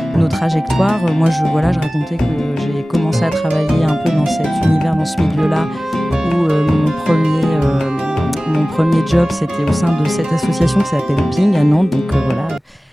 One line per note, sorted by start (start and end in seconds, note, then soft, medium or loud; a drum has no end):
0.00 0.32 C3 medium
0.00 0.32 E3 medium
0.00 0.32 A#3 medium
0.00 0.32 C4 medium
0.00 0.33 E4 medium
0.00 0.29 E5 medium
0.14 0.22 G2 medium
0.14 high bongo soft
0.14 high conga soft
0.33 0.85 G5 medium
0.33 muted nylon-string guitar stroke medium
0.33 high bongo medium
0.33 high conga soft
0.33 low conga medium
0.51 0.69 A#3 soft
0.51 0.69 C4 soft
0.51 0.69 E4 soft
0.51 high bongo soft
0.51 high conga soft
0.69 0.77 C2 medium
0.69 0.88 C3 medium
0.69 0.88 E3 medium
0.69 0.88 A#3 medium
0.69 0.88 C4 medium
0.69 0.87 E4 medium
0.69 0.88 A#5 loud
0.69 high bongo medium
0.69 low bongo medium
0.69 high conga medium
0.88 1.07 A#3 soft
0.88 1.07 C4 soft
0.88 1.06 E4 soft
0.88 1.24 A5 medium
0.88 high bongo soft
0.88 high conga medium
1.07 1.25 C3 medium
1.07 1.25 D#3 medium
1.07 1.26 A3 medium
1.07 1.26 C4 medium
1.07 1.25 F4 medium
1.07 high bongo medium
1.07 high conga soft
1.26 1.45 A3 soft
1.26 1.44 C4 soft
1.26 1.44 F4 soft
1.26 1.78 G5 loud
1.26 high conga soft
1.45 1.81 C3 medium
1.45 1.81 D#3 medium
1.45 1.82 A3 medium
1.45 1.82 C4 medium
1.45 1.82 F4 medium
1.45 high bongo medium
1.45 high conga medium
1.63 1.71 C2 loud
1.63 high bongo soft
1.63 high conga soft
1.82 2.35 A5 medium
1.82 muted nylon-string guitar stroke medium
1.82 high bongo medium
1.82 high conga soft
2.01 2.19 A3 soft
2.01 2.19 C4 soft
2.01 2.19 F4 soft
2.01 high bongo soft
2.01 high conga soft
2.19 2.27 A#1 medium
2.19 2.37 C3 medium
2.19 2.37 D#3 medium
2.19 2.38 A3 medium
2.19 2.38 C4 medium
2.19 2.37 F4 medium
2.19 high bongo medium
2.19 low bongo medium
2.19 high conga medium
2.38 2.57 A3 soft
2.38 2.57 C4 soft
2.38 2.56 F4 medium
2.38 high bongo soft
2.38 high conga medium
2.56 2.75 F3 medium
2.56 2.75 G#3 medium
2.56 2.75 C#4 medium
2.56 2.74 F4 medium
2.56 high bongo medium
2.56 high conga soft
2.75 2.93 G#3 soft
2.75 2.93 C#4 soft
2.75 2.93 F4 soft
2.75 high conga soft
2.93 3.30 F3 medium
2.93 3.30 G#3 medium
2.93 3.30 C#4 medium
2.93 3.31 F4 medium
2.93 high bongo medium
2.93 high conga loud
3.12 3.20 A#2 medium
3.12 3.31 C5 medium
3.12 high bongo soft
3.12 high conga soft
3.31 3.50 C#5 medium
3.31 muted nylon-string guitar stroke medium
3.31 high bongo medium
3.31 high conga soft
3.31 low conga medium
3.50 3.68 G#3 soft
3.50 3.68 C#4 soft
3.50 3.68 F4 soft
3.50 3.69 D5 medium
3.50 high bongo soft
3.50 high conga soft
3.68 3.76 C2 medium
3.68 3.87 F3 medium
3.68 3.87 G#3 medium
3.68 3.87 C#4 medium
3.68 3.86 F4 medium
3.68 3.87 D#5 medium
3.68 high bongo medium
3.68 low bongo medium
3.68 high conga medium
3.87 4.06 G#3 soft
3.87 4.06 C#4 soft
3.87 4.06 F4 soft
3.87 4.06 F5 medium
3.87 high bongo soft
3.87 high conga medium
4.06 4.24 C3 medium
4.06 4.24 E3 medium
4.06 4.25 G3 medium
4.06 4.24 C4 medium
4.06 4.23 E4 medium
4.06 4.25 E5 medium
4.06 high bongo medium
4.06 high conga medium
4.19 high conga medium
4.25 4.43 G3 soft
4.25 4.43 C4 soft
4.25 4.43 E4 soft
4.25 4.44 F5 loud
4.31 high conga medium
4.44 4.80 C3 medium
4.44 4.80 E3 medium
4.44 4.80 G3 medium
4.44 4.81 C4 medium
4.44 4.81 E4 medium
4.44 4.61 G5 medium
4.44 high bongo medium
4.44 low conga medium
4.56 high conga medium
4.61 4.69 G2 medium
4.61 5.15 G5 loud
4.61 high bongo soft
4.67 high conga medium
4.80 muted nylon-string guitar stroke medium
4.80 high bongo medium
4.80 low conga medium
4.93 low conga medium
4.99 5.18 G3 soft
4.99 5.18 C4 soft
4.99 5.18 E4 soft
4.99 high bongo soft
5.18 5.26 F2 medium
5.18 5.36 C3 medium
5.18 5.37 E3 medium
5.18 5.36 G3 medium
5.18 5.36 C4 medium
5.18 5.34 E4 medium
5.18 high bongo medium
5.18 low bongo medium
5.18 low conga medium
5.30 low conga medium
5.36 5.56 G3 soft
5.36 5.55 C4 soft
5.36 5.55 E4 soft
5.36 5.72 G#4 loud
5.36 high bongo soft
5.43 low conga medium
5.55 5.74 C3 medium
5.55 5.74 F3 medium
5.55 5.74 G#3 medium
5.55 5.74 C4 medium
5.55 5.73 G4 medium
5.55 high bongo medium
5.74 5.93 G#3 soft
5.74 5.93 C4 soft
5.74 5.92 G4 soft
5.74 6.10 C5 loud
5.74 high conga soft
5.93 6.30 C3 medium
5.93 6.30 F3 medium
5.93 6.30 G#3 medium
5.93 6.31 C4 medium
5.93 6.31 G4 medium
5.93 high bongo medium
5.93 high conga medium
6.11 6.19 C#2 medium
6.11 6.49 F4 medium
6.11 6.46 C#5 loud
6.11 high conga soft
6.31 muted nylon-string guitar stroke medium
6.31 high bongo medium
6.31 high conga soft
6.31 low conga medium
6.49 6.68 G#3 soft
6.49 6.68 C#4 soft
6.49 6.67 F4 medium
6.49 6.86 G#4 medium
6.49 6.88 C#5 loud
6.49 high conga soft
6.67 6.75 F2 medium
6.67 6.86 C#3 medium
6.67 6.86 F3 medium
6.67 6.87 G#3 medium
6.67 6.86 C#4 medium
6.67 6.85 F4 medium
6.67 high bongo medium
6.67 low bongo medium
6.67 high conga medium
6.86 7.05 G#3 soft
6.86 7.05 C#4 soft
6.86 7.04 F4 soft
6.86 7.05 F4 medium
6.86 7.42 C5 loud
6.86 high conga medium
7.05 7.23 C3 medium
7.05 7.24 F3 medium
7.05 7.24 G#3 medium
7.05 7.23 C4 medium
7.05 7.22 G4 medium
7.05 high bongo medium
7.05 high conga soft
7.23 7.41 G#3 soft
7.23 7.41 C4 soft
7.23 7.61 C4 medium
7.23 7.42 G4 soft
7.23 high bongo soft
7.23 high conga soft
7.41 7.78 C3 medium
7.41 7.79 F3 medium
7.41 7.79 G#3 medium
7.41 7.78 C4 medium
7.41 7.80 G#4 medium
7.41 high bongo medium
7.41 high conga loud
7.62 7.70 C2 medium
7.62 7.80 G4 medium
7.62 high conga soft
7.78 7.99 C4 medium
7.78 8.35 G4 loud
7.78 muted nylon-string guitar stroke medium
7.78 high bongo medium
7.78 high conga soft
7.97 8.16 A#3 soft
7.97 8.16 C4 soft
7.97 8.16 E4 medium
7.97 8.36 G4 medium
7.97 high bongo soft
7.97 high conga soft
8.16 8.26 F2 medium
8.16 8.35 C3 medium
8.16 8.35 E3 medium
8.16 8.35 A#3 medium
8.16 8.35 C4 medium
8.16 8.34 E4 medium
8.16 high bongo medium
8.16 low bongo medium
8.16 high conga medium
8.35 8.54 A#3 soft
8.35 8.54 C4 soft
8.35 8.73 C4 medium
8.35 8.54 E4 soft
8.35 8.74 G#4 medium
8.35 high bongo soft
8.35 high conga soft
8.54 8.73 C3 medium
8.54 8.73 F3 medium
8.54 8.73 G#3 medium
8.54 8.72 C4 medium
8.54 8.72 G4 medium
8.54 high bongo medium
8.54 high conga soft
8.73 8.91 G#3 soft
8.73 8.92 C4 soft
8.73 8.92 G4 soft
8.73 9.09 C5 loud
8.73 high conga soft
8.92 9.29 C3 medium
8.92 9.28 F3 medium
8.92 9.29 G#3 medium
8.92 9.29 C4 medium
8.92 9.30 G4 medium
8.92 high bongo medium
8.92 high conga medium
9.10 9.19 C#2 medium
9.10 9.48 F4 medium
9.10 9.46 C#5 loud
9.10 high conga soft
9.29 muted nylon-string guitar stroke medium
9.29 high bongo medium
9.29 high conga soft
9.29 low conga medium
9.48 9.67 G#3 soft
9.48 9.67 C#4 soft
9.48 9.67 F4 medium
9.48 9.86 G#4 medium
9.48 9.88 C#5 medium
9.48 high conga soft
9.67 9.76 F2 medium
9.67 9.86 C#3 medium
9.67 9.86 F3 medium
9.67 9.86 G#3 medium
9.67 9.85 C#4 medium
9.67 9.84 F4 medium
9.67 high bongo medium
9.67 low bongo medium
9.67 high conga medium
9.85 10.04 G#3 soft
9.85 10.04 C#4 soft
9.85 10.04 F4 medium
9.85 10.05 F4 medium
9.85 10.23 G#4 medium
9.85 high conga medium
10.04 10.23 C3 medium
10.04 10.23 F3 medium
10.04 10.23 G#3 medium
10.04 10.24 G#3 medium
10.04 10.23 C4 medium
10.04 10.22 G4 medium
10.04 high bongo medium
10.04 high conga soft
10.23 10.42 G#3 soft
10.23 10.42 C4 soft
10.23 10.61 C4 medium
10.23 10.42 G4 soft
10.23 10.41 C5 medium
10.23 high bongo soft
10.23 high conga soft
10.42 10.78 C3 medium
10.42 10.79 F3 medium
10.42 10.79 G#3 medium
10.42 10.79 C4 medium
10.42 10.80 G4 medium
10.42 11.32 C5 medium
10.42 high bongo medium
10.42 high conga loud
10.61 10.69 C2 medium
10.61 10.80 G4 medium
10.61 high conga soft
10.79 10.98 C4 medium
10.79 muted nylon-string guitar stroke medium
10.79 high bongo medium
10.79 high conga soft
10.98 11.17 A#3 soft
10.98 11.17 C4 soft
10.98 11.17 E4 soft
10.98 11.36 G4 medium
10.98 high bongo soft
10.98 high conga soft
11.17 11.25 F2 medium
11.17 11.35 C3 medium
11.17 11.36 E3 medium
11.17 11.36 A#3 medium
11.17 11.35 C4 medium
11.17 11.34 E4 medium
11.17 high bongo medium
11.17 low bongo medium
11.17 high conga medium
11.35 11.55 A#3 soft
11.35 11.55 C4 soft
11.35 11.73 C4 medium
11.35 11.54 E4 soft
11.35 high bongo soft
11.35 high conga soft
11.54 11.73 C3 medium
11.54 11.73 F3 medium
11.54 11.73 G#3 medium
11.54 11.73 C4 medium
11.54 11.72 G4 medium
11.54 high bongo medium
11.54 high conga soft
11.73 11.92 G#3 soft
11.73 11.92 C4 soft
11.73 11.92 G4 soft
11.73 high conga soft
11.92 12.29 C3 medium
11.92 12.29 F3 medium
11.92 12.29 G#3 medium
11.92 12.30 C4 medium
11.92 12.30 G4 medium
11.92 high bongo medium
11.92 high conga medium
12.11 12.19 C#2 medium
12.11 12.48 F4 medium
12.11 12.47 C#5 medium
12.11 high conga soft
12.30 muted nylon-string guitar stroke medium
12.30 high bongo medium
12.30 high conga soft
12.30 low conga medium
12.49 12.58 G#3 soft
12.49 12.58 C#4 soft
12.49 12.58 F4 soft
12.49 12.58 G#4 medium
12.49 12.58 F5 medium
12.49 high conga soft